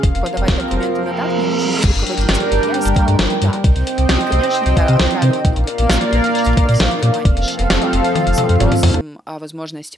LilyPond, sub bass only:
\new Staff \with { instrumentName = "Sub bass" } { \clef bass \time 4/4 \key g \minor \tempo 4 = 133 f,,16 f,,16 r16 f,,16 f,,16 r16 f,,16 r2 r16 | g,,16 g,,16 r16 g,,16 g,,16 r16 g,,16 r8 g,,16 r16 g,16 g,,16 r16 g,16 r16 | c,16 c,16 r16 c,16 c,16 r16 c,16 r8 c,16 r16 c16 c,16 r16 c16 r16 | bes,,16 bes,,16 r16 bes,,16 bes,,16 r16 bes,,16 r8 bes,,16 r16 bes,16 bes,,16 r16 bes,16 r16 |
f,,16 f,,16 r16 f,,16 f,,16 r16 f,,16 r8 f,,16 r16 f,16 f,,16 r16 f,16 r16 | }